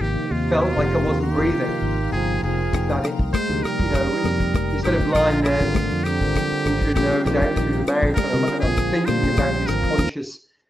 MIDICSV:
0, 0, Header, 1, 8, 480
1, 0, Start_track
1, 0, Tempo, 604169
1, 251, Time_signature, 4, 2, 24, 8
1, 8020, End_track
2, 0, Start_track
2, 0, Title_t, "Ambient pad"
2, 0, Program_c, 0, 92
2, 7, Note_on_c, 0, 77, 72
2, 7, Note_on_c, 0, 82, 80
2, 7, Note_on_c, 0, 84, 86
2, 9, Note_on_c, 0, 70, 80
2, 2147, Note_off_c, 0, 77, 0
2, 2147, Note_off_c, 0, 84, 0
2, 2174, Note_on_c, 0, 87, 97
2, 2175, Note_on_c, 0, 79, 75
2, 4058, Note_off_c, 0, 70, 0
2, 4073, Note_off_c, 0, 87, 0
2, 4089, Note_on_c, 0, 86, 89
2, 4093, Note_on_c, 0, 72, 82
2, 5737, Note_off_c, 0, 82, 0
2, 5753, Note_off_c, 0, 86, 0
2, 5755, Note_off_c, 0, 72, 0
2, 5767, Note_on_c, 0, 77, 78
2, 5768, Note_on_c, 0, 87, 96
2, 5769, Note_on_c, 0, 62, 78
2, 7661, Note_off_c, 0, 79, 0
2, 7670, Note_off_c, 0, 77, 0
2, 7670, Note_off_c, 0, 87, 0
2, 7671, Note_off_c, 0, 62, 0
2, 7689, Note_on_c, 0, 77, 77
2, 7694, Note_on_c, 0, 84, 96
2, 7695, Note_on_c, 0, 70, 82
2, 7697, Note_on_c, 0, 80, 74
2, 8020, Note_off_c, 0, 70, 0
2, 8020, Note_off_c, 0, 77, 0
2, 8020, Note_off_c, 0, 80, 0
2, 8020, Note_off_c, 0, 84, 0
2, 8020, End_track
3, 0, Start_track
3, 0, Title_t, "Muted trumpet"
3, 0, Program_c, 1, 59
3, 4, Note_on_c, 1, 67, 86
3, 249, Note_on_c, 1, 65, 81
3, 261, Note_off_c, 1, 67, 0
3, 466, Note_off_c, 1, 65, 0
3, 470, Note_on_c, 1, 65, 88
3, 929, Note_off_c, 1, 65, 0
3, 964, Note_on_c, 1, 67, 84
3, 1656, Note_off_c, 1, 67, 0
3, 1683, Note_on_c, 1, 68, 89
3, 1910, Note_off_c, 1, 68, 0
3, 1934, Note_on_c, 1, 68, 77
3, 2381, Note_off_c, 1, 68, 0
3, 2646, Note_on_c, 1, 72, 111
3, 2883, Note_on_c, 1, 70, 101
3, 2895, Note_off_c, 1, 72, 0
3, 3829, Note_off_c, 1, 70, 0
3, 3834, Note_on_c, 1, 67, 83
3, 4072, Note_on_c, 1, 65, 92
3, 4084, Note_off_c, 1, 67, 0
3, 4306, Note_off_c, 1, 65, 0
3, 4311, Note_on_c, 1, 65, 104
3, 4796, Note_on_c, 1, 67, 105
3, 4808, Note_off_c, 1, 65, 0
3, 5508, Note_off_c, 1, 67, 0
3, 5513, Note_on_c, 1, 67, 104
3, 5744, Note_off_c, 1, 67, 0
3, 5752, Note_on_c, 1, 67, 88
3, 6237, Note_off_c, 1, 67, 0
3, 6469, Note_on_c, 1, 70, 99
3, 6819, Note_off_c, 1, 70, 0
3, 6832, Note_on_c, 1, 68, 95
3, 7191, Note_on_c, 1, 72, 109
3, 7203, Note_off_c, 1, 68, 0
3, 7679, Note_on_c, 1, 70, 102
3, 7691, Note_off_c, 1, 72, 0
3, 8020, Note_off_c, 1, 70, 0
3, 8020, End_track
4, 0, Start_track
4, 0, Title_t, "Tine electric piano"
4, 0, Program_c, 2, 4
4, 5, Note_on_c, 2, 48, 76
4, 7, Note_on_c, 2, 58, 69
4, 9, Note_on_c, 2, 53, 64
4, 13, Note_on_c, 2, 63, 62
4, 17, Note_on_c, 2, 67, 86
4, 488, Note_off_c, 2, 48, 0
4, 489, Note_off_c, 2, 58, 0
4, 490, Note_off_c, 2, 53, 0
4, 492, Note_off_c, 2, 63, 0
4, 494, Note_off_c, 2, 67, 0
4, 608, Note_on_c, 2, 48, 78
4, 608, Note_on_c, 2, 53, 73
4, 612, Note_on_c, 2, 58, 69
4, 619, Note_on_c, 2, 63, 71
4, 622, Note_on_c, 2, 67, 74
4, 988, Note_off_c, 2, 53, 0
4, 989, Note_off_c, 2, 48, 0
4, 991, Note_off_c, 2, 58, 0
4, 994, Note_off_c, 2, 63, 0
4, 995, Note_off_c, 2, 67, 0
4, 1083, Note_on_c, 2, 48, 81
4, 1083, Note_on_c, 2, 53, 77
4, 1089, Note_on_c, 2, 58, 69
4, 1093, Note_on_c, 2, 63, 71
4, 1097, Note_on_c, 2, 65, 88
4, 1566, Note_off_c, 2, 48, 0
4, 1566, Note_off_c, 2, 53, 0
4, 1569, Note_off_c, 2, 58, 0
4, 1571, Note_off_c, 2, 63, 0
4, 1573, Note_off_c, 2, 65, 0
4, 1674, Note_on_c, 2, 48, 78
4, 1677, Note_on_c, 2, 53, 73
4, 1683, Note_on_c, 2, 58, 61
4, 1688, Note_on_c, 2, 63, 67
4, 1689, Note_on_c, 2, 79, 84
4, 2068, Note_off_c, 2, 48, 0
4, 2070, Note_off_c, 2, 53, 0
4, 2073, Note_off_c, 2, 58, 0
4, 2075, Note_off_c, 2, 63, 0
4, 2075, Note_off_c, 2, 79, 0
4, 2164, Note_on_c, 2, 48, 79
4, 2168, Note_on_c, 2, 53, 73
4, 2170, Note_on_c, 2, 58, 66
4, 2175, Note_on_c, 2, 63, 74
4, 2178, Note_on_c, 2, 79, 91
4, 2644, Note_off_c, 2, 48, 0
4, 2646, Note_off_c, 2, 53, 0
4, 2647, Note_off_c, 2, 58, 0
4, 2649, Note_off_c, 2, 63, 0
4, 2651, Note_off_c, 2, 79, 0
4, 2767, Note_on_c, 2, 48, 75
4, 2772, Note_on_c, 2, 53, 74
4, 2775, Note_on_c, 2, 58, 73
4, 2778, Note_on_c, 2, 63, 73
4, 2785, Note_on_c, 2, 67, 88
4, 3248, Note_off_c, 2, 48, 0
4, 3250, Note_off_c, 2, 53, 0
4, 3251, Note_off_c, 2, 58, 0
4, 3253, Note_off_c, 2, 63, 0
4, 3256, Note_off_c, 2, 67, 0
4, 3360, Note_on_c, 2, 53, 67
4, 3362, Note_on_c, 2, 48, 78
4, 3368, Note_on_c, 2, 58, 67
4, 3371, Note_on_c, 2, 63, 66
4, 3372, Note_on_c, 2, 70, 92
4, 3751, Note_off_c, 2, 53, 0
4, 3752, Note_off_c, 2, 48, 0
4, 3755, Note_off_c, 2, 58, 0
4, 3756, Note_off_c, 2, 63, 0
4, 3757, Note_off_c, 2, 70, 0
4, 3837, Note_on_c, 2, 48, 73
4, 3839, Note_on_c, 2, 53, 72
4, 3844, Note_on_c, 2, 58, 65
4, 3850, Note_on_c, 2, 63, 71
4, 3851, Note_on_c, 2, 56, 89
4, 4084, Note_off_c, 2, 48, 0
4, 4085, Note_off_c, 2, 53, 0
4, 4087, Note_off_c, 2, 58, 0
4, 4090, Note_off_c, 2, 63, 0
4, 4091, Note_off_c, 2, 56, 0
4, 4450, Note_on_c, 2, 50, 76
4, 4452, Note_on_c, 2, 55, 79
4, 4455, Note_on_c, 2, 60, 72
4, 4457, Note_on_c, 2, 65, 74
4, 4460, Note_on_c, 2, 70, 85
4, 4829, Note_off_c, 2, 50, 0
4, 4830, Note_off_c, 2, 55, 0
4, 4832, Note_off_c, 2, 60, 0
4, 4833, Note_off_c, 2, 65, 0
4, 4834, Note_off_c, 2, 70, 0
4, 4933, Note_on_c, 2, 50, 78
4, 4937, Note_on_c, 2, 55, 71
4, 4938, Note_on_c, 2, 60, 73
4, 4944, Note_on_c, 2, 65, 74
4, 4948, Note_on_c, 2, 70, 78
4, 5410, Note_off_c, 2, 50, 0
4, 5412, Note_off_c, 2, 55, 0
4, 5413, Note_off_c, 2, 60, 0
4, 5416, Note_off_c, 2, 65, 0
4, 5418, Note_off_c, 2, 70, 0
4, 5530, Note_on_c, 2, 50, 76
4, 5532, Note_on_c, 2, 55, 64
4, 5533, Note_on_c, 2, 60, 76
4, 5538, Note_on_c, 2, 65, 79
4, 5541, Note_on_c, 2, 67, 96
4, 5757, Note_off_c, 2, 55, 0
4, 5758, Note_off_c, 2, 60, 0
4, 5759, Note_on_c, 2, 62, 76
4, 5764, Note_off_c, 2, 65, 0
4, 5767, Note_on_c, 2, 55, 71
4, 5768, Note_on_c, 2, 60, 77
4, 5770, Note_off_c, 2, 50, 0
4, 5774, Note_on_c, 2, 65, 72
4, 5775, Note_on_c, 2, 70, 85
4, 5776, Note_off_c, 2, 67, 0
4, 6439, Note_off_c, 2, 62, 0
4, 6443, Note_off_c, 2, 55, 0
4, 6443, Note_off_c, 2, 60, 0
4, 6446, Note_off_c, 2, 65, 0
4, 6447, Note_off_c, 2, 70, 0
4, 6618, Note_on_c, 2, 50, 83
4, 6621, Note_on_c, 2, 55, 72
4, 6622, Note_on_c, 2, 60, 67
4, 6625, Note_on_c, 2, 65, 73
4, 6630, Note_on_c, 2, 70, 88
4, 7093, Note_off_c, 2, 50, 0
4, 7094, Note_off_c, 2, 55, 0
4, 7095, Note_off_c, 2, 60, 0
4, 7096, Note_off_c, 2, 65, 0
4, 7099, Note_off_c, 2, 70, 0
4, 7204, Note_on_c, 2, 50, 79
4, 7210, Note_on_c, 2, 55, 70
4, 7212, Note_on_c, 2, 60, 68
4, 7217, Note_on_c, 2, 65, 76
4, 7219, Note_on_c, 2, 72, 86
4, 7593, Note_off_c, 2, 50, 0
4, 7596, Note_off_c, 2, 55, 0
4, 7596, Note_off_c, 2, 60, 0
4, 7599, Note_off_c, 2, 65, 0
4, 7600, Note_off_c, 2, 72, 0
4, 7685, Note_on_c, 2, 50, 84
4, 7691, Note_on_c, 2, 55, 75
4, 7694, Note_on_c, 2, 60, 74
4, 7696, Note_on_c, 2, 65, 72
4, 7697, Note_on_c, 2, 70, 79
4, 8020, Note_off_c, 2, 50, 0
4, 8020, Note_off_c, 2, 55, 0
4, 8020, Note_off_c, 2, 60, 0
4, 8020, Note_off_c, 2, 65, 0
4, 8020, Note_off_c, 2, 70, 0
4, 8020, End_track
5, 0, Start_track
5, 0, Title_t, "Trombone"
5, 0, Program_c, 3, 57
5, 16, Note_on_c, 3, 51, 81
5, 261, Note_on_c, 3, 48, 67
5, 273, Note_off_c, 3, 51, 0
5, 496, Note_off_c, 3, 48, 0
5, 508, Note_on_c, 3, 48, 79
5, 948, Note_off_c, 3, 48, 0
5, 976, Note_on_c, 3, 51, 81
5, 1662, Note_off_c, 3, 51, 0
5, 1702, Note_on_c, 3, 53, 73
5, 1920, Note_off_c, 3, 53, 0
5, 1947, Note_on_c, 3, 53, 65
5, 2387, Note_off_c, 3, 53, 0
5, 2658, Note_on_c, 3, 56, 79
5, 2904, Note_on_c, 3, 55, 99
5, 2916, Note_off_c, 3, 56, 0
5, 3848, Note_off_c, 3, 55, 0
5, 3852, Note_on_c, 3, 51, 75
5, 4090, Note_on_c, 3, 50, 68
5, 4102, Note_off_c, 3, 51, 0
5, 4330, Note_off_c, 3, 50, 0
5, 4338, Note_on_c, 3, 50, 83
5, 4809, Note_off_c, 3, 50, 0
5, 4809, Note_on_c, 3, 50, 95
5, 5514, Note_off_c, 3, 50, 0
5, 5519, Note_on_c, 3, 50, 78
5, 5747, Note_off_c, 3, 50, 0
5, 5753, Note_on_c, 3, 51, 87
5, 6237, Note_off_c, 3, 51, 0
5, 6488, Note_on_c, 3, 55, 74
5, 6829, Note_off_c, 3, 55, 0
5, 6858, Note_on_c, 3, 53, 81
5, 7208, Note_on_c, 3, 55, 91
5, 7220, Note_off_c, 3, 53, 0
5, 7697, Note_on_c, 3, 53, 83
5, 7709, Note_off_c, 3, 55, 0
5, 8020, Note_off_c, 3, 53, 0
5, 8020, End_track
6, 0, Start_track
6, 0, Title_t, "Fingered electric bass"
6, 0, Program_c, 4, 33
6, 6, Note_on_c, 4, 32, 87
6, 120, Note_off_c, 4, 32, 0
6, 246, Note_on_c, 4, 39, 72
6, 574, Note_off_c, 4, 39, 0
6, 611, Note_on_c, 4, 29, 85
6, 827, Note_off_c, 4, 29, 0
6, 852, Note_on_c, 4, 39, 79
6, 1068, Note_off_c, 4, 39, 0
6, 1094, Note_on_c, 4, 29, 83
6, 1197, Note_off_c, 4, 29, 0
6, 1445, Note_on_c, 4, 32, 77
6, 1664, Note_off_c, 4, 32, 0
6, 1685, Note_on_c, 4, 31, 88
6, 1904, Note_off_c, 4, 31, 0
6, 1931, Note_on_c, 4, 29, 88
6, 2147, Note_off_c, 4, 29, 0
6, 2172, Note_on_c, 4, 29, 83
6, 2385, Note_off_c, 4, 29, 0
6, 2536, Note_on_c, 4, 36, 83
6, 2638, Note_off_c, 4, 36, 0
6, 2774, Note_on_c, 4, 38, 74
6, 2877, Note_off_c, 4, 38, 0
6, 3017, Note_on_c, 4, 29, 89
6, 3230, Note_off_c, 4, 29, 0
6, 3373, Note_on_c, 4, 41, 88
6, 3585, Note_off_c, 4, 41, 0
6, 3611, Note_on_c, 4, 29, 100
6, 3824, Note_off_c, 4, 29, 0
6, 3856, Note_on_c, 4, 32, 94
6, 3965, Note_off_c, 4, 32, 0
6, 4092, Note_on_c, 4, 34, 85
6, 4417, Note_off_c, 4, 34, 0
6, 4458, Note_on_c, 4, 32, 87
6, 4671, Note_off_c, 4, 32, 0
6, 4700, Note_on_c, 4, 41, 92
6, 4912, Note_off_c, 4, 41, 0
6, 4934, Note_on_c, 4, 32, 88
6, 5037, Note_off_c, 4, 32, 0
6, 5288, Note_on_c, 4, 32, 91
6, 5503, Note_off_c, 4, 32, 0
6, 5530, Note_on_c, 4, 34, 99
6, 5642, Note_off_c, 4, 34, 0
6, 5767, Note_on_c, 4, 34, 105
6, 5881, Note_off_c, 4, 34, 0
6, 6010, Note_on_c, 4, 34, 95
6, 6224, Note_off_c, 4, 34, 0
6, 6377, Note_on_c, 4, 34, 81
6, 6478, Note_off_c, 4, 34, 0
6, 6622, Note_on_c, 4, 48, 80
6, 6721, Note_off_c, 4, 48, 0
6, 6857, Note_on_c, 4, 34, 83
6, 7070, Note_off_c, 4, 34, 0
6, 7217, Note_on_c, 4, 46, 98
6, 7427, Note_off_c, 4, 46, 0
6, 7449, Note_on_c, 4, 34, 104
6, 7663, Note_off_c, 4, 34, 0
6, 7698, Note_on_c, 4, 32, 99
6, 7806, Note_off_c, 4, 32, 0
6, 7930, Note_on_c, 4, 39, 90
6, 8020, Note_off_c, 4, 39, 0
6, 8020, End_track
7, 0, Start_track
7, 0, Title_t, "Muted fingered electric bass strokes"
7, 1337, Note_on_c, 9, 29, 32
7, 1417, Note_off_c, 9, 29, 0
7, 2403, Note_on_c, 9, 29, 39
7, 2483, Note_off_c, 9, 29, 0
7, 2652, Note_on_c, 9, 29, 32
7, 2732, Note_off_c, 9, 29, 0
7, 2895, Note_on_c, 9, 29, 35
7, 2974, Note_off_c, 9, 29, 0
7, 5175, Note_on_c, 9, 29, 34
7, 5255, Note_off_c, 9, 29, 0
7, 6254, Note_on_c, 9, 29, 44
7, 6333, Note_off_c, 9, 29, 0
7, 6735, Note_on_c, 9, 29, 35
7, 6815, Note_off_c, 9, 29, 0
7, 8020, End_track
8, 0, Start_track
8, 0, Title_t, "Drums"
8, 2171, Note_on_c, 9, 36, 86
8, 2172, Note_on_c, 9, 42, 75
8, 2174, Note_on_c, 9, 62, 27
8, 2181, Note_on_c, 9, 37, 85
8, 2251, Note_off_c, 9, 36, 0
8, 2252, Note_off_c, 9, 42, 0
8, 2253, Note_off_c, 9, 62, 0
8, 2260, Note_off_c, 9, 37, 0
8, 2300, Note_on_c, 9, 42, 45
8, 2379, Note_off_c, 9, 42, 0
8, 2413, Note_on_c, 9, 42, 65
8, 2422, Note_on_c, 9, 37, 90
8, 2492, Note_off_c, 9, 42, 0
8, 2501, Note_off_c, 9, 37, 0
8, 2537, Note_on_c, 9, 36, 88
8, 2616, Note_off_c, 9, 36, 0
8, 2651, Note_on_c, 9, 36, 110
8, 2651, Note_on_c, 9, 42, 89
8, 2653, Note_on_c, 9, 62, 27
8, 2653, Note_on_c, 9, 63, 76
8, 2660, Note_on_c, 9, 37, 90
8, 2731, Note_off_c, 9, 36, 0
8, 2731, Note_off_c, 9, 42, 0
8, 2733, Note_off_c, 9, 62, 0
8, 2733, Note_off_c, 9, 63, 0
8, 2739, Note_off_c, 9, 37, 0
8, 2894, Note_on_c, 9, 42, 58
8, 2903, Note_on_c, 9, 37, 79
8, 2973, Note_off_c, 9, 42, 0
8, 2982, Note_off_c, 9, 37, 0
8, 3016, Note_on_c, 9, 36, 84
8, 3095, Note_off_c, 9, 36, 0
8, 3131, Note_on_c, 9, 36, 92
8, 3132, Note_on_c, 9, 42, 88
8, 3137, Note_on_c, 9, 62, 25
8, 3141, Note_on_c, 9, 37, 88
8, 3210, Note_off_c, 9, 36, 0
8, 3212, Note_off_c, 9, 42, 0
8, 3216, Note_off_c, 9, 62, 0
8, 3220, Note_off_c, 9, 37, 0
8, 3369, Note_on_c, 9, 62, 30
8, 3369, Note_on_c, 9, 63, 64
8, 3372, Note_on_c, 9, 42, 53
8, 3380, Note_on_c, 9, 37, 73
8, 3449, Note_off_c, 9, 62, 0
8, 3449, Note_off_c, 9, 63, 0
8, 3451, Note_off_c, 9, 42, 0
8, 3460, Note_off_c, 9, 37, 0
8, 3496, Note_on_c, 9, 36, 87
8, 3498, Note_on_c, 9, 42, 39
8, 3576, Note_off_c, 9, 36, 0
8, 3578, Note_off_c, 9, 42, 0
8, 3606, Note_on_c, 9, 63, 60
8, 3611, Note_on_c, 9, 36, 119
8, 3611, Note_on_c, 9, 42, 82
8, 3619, Note_on_c, 9, 37, 94
8, 3686, Note_off_c, 9, 63, 0
8, 3690, Note_off_c, 9, 36, 0
8, 3690, Note_off_c, 9, 42, 0
8, 3699, Note_off_c, 9, 37, 0
8, 3736, Note_on_c, 9, 42, 36
8, 3816, Note_off_c, 9, 42, 0
8, 3848, Note_on_c, 9, 42, 59
8, 3857, Note_on_c, 9, 37, 86
8, 3927, Note_off_c, 9, 42, 0
8, 3936, Note_off_c, 9, 37, 0
8, 3974, Note_on_c, 9, 42, 37
8, 3975, Note_on_c, 9, 36, 87
8, 4053, Note_off_c, 9, 42, 0
8, 4055, Note_off_c, 9, 36, 0
8, 4087, Note_on_c, 9, 62, 25
8, 4089, Note_on_c, 9, 36, 80
8, 4089, Note_on_c, 9, 42, 83
8, 4098, Note_on_c, 9, 37, 83
8, 4166, Note_off_c, 9, 62, 0
8, 4169, Note_off_c, 9, 36, 0
8, 4169, Note_off_c, 9, 42, 0
8, 4177, Note_off_c, 9, 37, 0
8, 4214, Note_on_c, 9, 42, 41
8, 4294, Note_off_c, 9, 42, 0
8, 4328, Note_on_c, 9, 42, 54
8, 4337, Note_on_c, 9, 37, 92
8, 4408, Note_off_c, 9, 42, 0
8, 4417, Note_off_c, 9, 37, 0
8, 4452, Note_on_c, 9, 42, 39
8, 4455, Note_on_c, 9, 36, 83
8, 4531, Note_off_c, 9, 42, 0
8, 4534, Note_off_c, 9, 36, 0
8, 4566, Note_on_c, 9, 62, 25
8, 4566, Note_on_c, 9, 63, 82
8, 4568, Note_on_c, 9, 42, 90
8, 4569, Note_on_c, 9, 36, 120
8, 4577, Note_on_c, 9, 37, 92
8, 4645, Note_off_c, 9, 62, 0
8, 4645, Note_off_c, 9, 63, 0
8, 4648, Note_off_c, 9, 42, 0
8, 4649, Note_off_c, 9, 36, 0
8, 4656, Note_off_c, 9, 37, 0
8, 4695, Note_on_c, 9, 42, 30
8, 4774, Note_off_c, 9, 42, 0
8, 4808, Note_on_c, 9, 42, 61
8, 4817, Note_on_c, 9, 37, 78
8, 4888, Note_off_c, 9, 42, 0
8, 4896, Note_off_c, 9, 37, 0
8, 4934, Note_on_c, 9, 36, 78
8, 4935, Note_on_c, 9, 42, 35
8, 5014, Note_off_c, 9, 36, 0
8, 5014, Note_off_c, 9, 42, 0
8, 5048, Note_on_c, 9, 42, 82
8, 5049, Note_on_c, 9, 36, 88
8, 5055, Note_on_c, 9, 62, 23
8, 5055, Note_on_c, 9, 64, 61
8, 5057, Note_on_c, 9, 37, 86
8, 5128, Note_off_c, 9, 36, 0
8, 5128, Note_off_c, 9, 42, 0
8, 5135, Note_off_c, 9, 62, 0
8, 5135, Note_off_c, 9, 64, 0
8, 5137, Note_off_c, 9, 37, 0
8, 5288, Note_on_c, 9, 42, 55
8, 5295, Note_on_c, 9, 62, 25
8, 5296, Note_on_c, 9, 37, 79
8, 5367, Note_off_c, 9, 42, 0
8, 5374, Note_off_c, 9, 62, 0
8, 5376, Note_off_c, 9, 37, 0
8, 5413, Note_on_c, 9, 42, 36
8, 5415, Note_on_c, 9, 36, 82
8, 5493, Note_off_c, 9, 42, 0
8, 5494, Note_off_c, 9, 36, 0
8, 5526, Note_on_c, 9, 42, 87
8, 5529, Note_on_c, 9, 36, 106
8, 5533, Note_on_c, 9, 63, 60
8, 5535, Note_on_c, 9, 37, 91
8, 5606, Note_off_c, 9, 42, 0
8, 5609, Note_off_c, 9, 36, 0
8, 5612, Note_off_c, 9, 63, 0
8, 5615, Note_off_c, 9, 37, 0
8, 5657, Note_on_c, 9, 42, 38
8, 5736, Note_off_c, 9, 42, 0
8, 5768, Note_on_c, 9, 42, 57
8, 5777, Note_on_c, 9, 37, 85
8, 5848, Note_off_c, 9, 42, 0
8, 5857, Note_off_c, 9, 37, 0
8, 5892, Note_on_c, 9, 42, 39
8, 5895, Note_on_c, 9, 36, 91
8, 5971, Note_off_c, 9, 42, 0
8, 5974, Note_off_c, 9, 36, 0
8, 6008, Note_on_c, 9, 42, 82
8, 6009, Note_on_c, 9, 36, 75
8, 6014, Note_on_c, 9, 62, 28
8, 6016, Note_on_c, 9, 37, 75
8, 6087, Note_off_c, 9, 42, 0
8, 6088, Note_off_c, 9, 36, 0
8, 6093, Note_off_c, 9, 62, 0
8, 6096, Note_off_c, 9, 37, 0
8, 6139, Note_on_c, 9, 42, 39
8, 6218, Note_off_c, 9, 42, 0
8, 6251, Note_on_c, 9, 42, 65
8, 6260, Note_on_c, 9, 37, 86
8, 6331, Note_off_c, 9, 42, 0
8, 6340, Note_off_c, 9, 37, 0
8, 6376, Note_on_c, 9, 36, 89
8, 6455, Note_off_c, 9, 36, 0
8, 6489, Note_on_c, 9, 42, 89
8, 6491, Note_on_c, 9, 36, 117
8, 6494, Note_on_c, 9, 62, 27
8, 6494, Note_on_c, 9, 63, 81
8, 6498, Note_on_c, 9, 37, 89
8, 6569, Note_off_c, 9, 42, 0
8, 6570, Note_off_c, 9, 36, 0
8, 6574, Note_off_c, 9, 62, 0
8, 6574, Note_off_c, 9, 63, 0
8, 6577, Note_off_c, 9, 37, 0
8, 6727, Note_on_c, 9, 42, 61
8, 6735, Note_on_c, 9, 37, 76
8, 6806, Note_off_c, 9, 42, 0
8, 6815, Note_off_c, 9, 37, 0
8, 6856, Note_on_c, 9, 36, 82
8, 6936, Note_off_c, 9, 36, 0
8, 6965, Note_on_c, 9, 42, 94
8, 6970, Note_on_c, 9, 36, 87
8, 6974, Note_on_c, 9, 37, 92
8, 6974, Note_on_c, 9, 62, 26
8, 7045, Note_off_c, 9, 42, 0
8, 7050, Note_off_c, 9, 36, 0
8, 7054, Note_off_c, 9, 37, 0
8, 7054, Note_off_c, 9, 62, 0
8, 7204, Note_on_c, 9, 42, 68
8, 7212, Note_on_c, 9, 37, 85
8, 7216, Note_on_c, 9, 62, 31
8, 7216, Note_on_c, 9, 63, 72
8, 7283, Note_off_c, 9, 42, 0
8, 7292, Note_off_c, 9, 37, 0
8, 7296, Note_off_c, 9, 62, 0
8, 7296, Note_off_c, 9, 63, 0
8, 7331, Note_on_c, 9, 42, 35
8, 7336, Note_on_c, 9, 36, 76
8, 7410, Note_off_c, 9, 42, 0
8, 7415, Note_off_c, 9, 36, 0
8, 7443, Note_on_c, 9, 42, 91
8, 7450, Note_on_c, 9, 36, 110
8, 7451, Note_on_c, 9, 37, 87
8, 7452, Note_on_c, 9, 63, 59
8, 7522, Note_off_c, 9, 42, 0
8, 7529, Note_off_c, 9, 36, 0
8, 7531, Note_off_c, 9, 37, 0
8, 7532, Note_off_c, 9, 63, 0
8, 7571, Note_on_c, 9, 42, 36
8, 7650, Note_off_c, 9, 42, 0
8, 7687, Note_on_c, 9, 42, 70
8, 7696, Note_on_c, 9, 37, 93
8, 7767, Note_off_c, 9, 42, 0
8, 7775, Note_off_c, 9, 37, 0
8, 7814, Note_on_c, 9, 42, 36
8, 7817, Note_on_c, 9, 36, 80
8, 7893, Note_off_c, 9, 42, 0
8, 7897, Note_off_c, 9, 36, 0
8, 7929, Note_on_c, 9, 42, 90
8, 7932, Note_on_c, 9, 36, 83
8, 7934, Note_on_c, 9, 62, 29
8, 7938, Note_on_c, 9, 37, 81
8, 8008, Note_off_c, 9, 42, 0
8, 8011, Note_off_c, 9, 36, 0
8, 8013, Note_off_c, 9, 62, 0
8, 8017, Note_off_c, 9, 37, 0
8, 8020, End_track
0, 0, End_of_file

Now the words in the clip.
it felt like I wasn't breathing. That it, you know, was instead of lying there in through the nose, out through the mouth, and I'm, and I'm thinking about this conscious